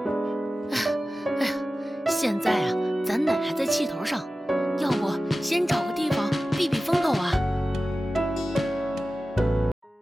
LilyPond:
<<
  \new Staff \with { instrumentName = "Felt piano" } { \time 6/8 \key fis \minor \tempo 4. = 49 b'8 r8 <d' d''>8 <cis' cis''>4 <e' e''>8 | <fis' fis''>4 <e' e''>8 <d' d''>4 <cis' cis''>8~ | <cis' cis''>8 r8 <eis' eis''>8 <cis' cis''>4 <eis' eis''>8 | <fis' fis''>4 <e' e''>8 <cis' cis''>4 <b b'>8 | }
  \new Staff \with { instrumentName = "Felt piano" } { \time 6/8 \key fis \minor <gis b d'>8 r2 r8 | <fis b d'>2~ <fis b d'>8 <fis b d'>8 | <eis gis cis'>4. r4. | <fis a cis'>8 r2 <fis a cis'>8 | }
  \new Staff \with { instrumentName = "Steel-string acoustic guitar" } { \time 6/8 \key fis \minor r2. | r2. | r2. | a8 cis'8 e'16 fis'16 a8 cis'8 a8 | }
  \new Staff \with { instrumentName = "Picked electric bass" } { \clef bass \time 6/8 \key fis \minor r2. | r2. | r2. | fis,,2~ fis,,8 a,,8 | }
  \new DrumStaff \with { instrumentName = "Drums" } \drummode { \time 6/8 r4. r4. | r4. r4. | sn8 sn8 sn8 sn16 sn16 sn16 sn16 sn16 sn16 | <bd cymr>8 cymr8 cymr8 <cymr sn>8 cymr8 cymr8 | }
>>